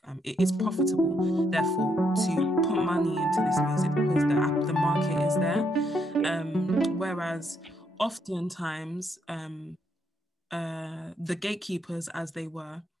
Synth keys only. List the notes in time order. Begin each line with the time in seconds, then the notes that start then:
0.39 F#3
0.78 F#4
0.99 E4
1.18 F#3
1.58 A5
1.78 F#5
1.98 F#3
2.37 F#4
2.57 E4
2.77 F#3
3.17 A5
3.37 F#5
3.57 D3
3.97 F#4
4.16 D4
4.37 D3
4.76 A5
4.95 D5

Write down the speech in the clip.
Um, it is profitable, therefore, to put money into this music because the app, the market is there. Yeah. Um, whereas, oftentimes, um, uh, the gatekeepers, as they were,